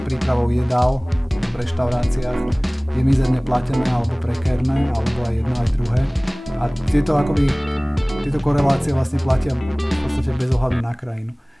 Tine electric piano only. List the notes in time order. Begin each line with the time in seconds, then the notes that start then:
1.31 G3 D4 E4 F#4
2.03 B3 D4 E4 F#4
2.34 B3 D4 E4 F#4
3.25 B3 D4 E4 F#4
3.73 B3 D4 E4 A4
4.45 B3 D4 E4 F#4
4.76 B3 D4 E4 A4
6.88 G3 D4 E4 F#4
7.19 G3 D4 E4 F#4
8.10 G3 D4 E4 F#4
8.58 G3 D4 E4 G4
9.31 G3 D4 E4 F#4
9.61 G3 D4 E4 G4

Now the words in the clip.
prípravou jedál v reštauráciách je mizerne platené alebo prekérne, alebo aj jedno aj druhé. A tieto, akoby, tieto korelácie vlastne platia v podstate bez ohľadu na krajinu.